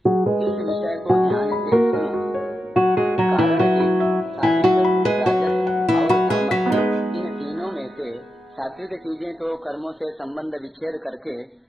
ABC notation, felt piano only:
X:1
M:4/4
L:1/8
Q:1/4=144
K:G#m
V:1 name="Felt piano"
G B G d2 g G b | F A F c2 f F a | E B E e2 g E b | B c B f2 b B b' |
[B,DGB]8- | [B,DGB]8 |]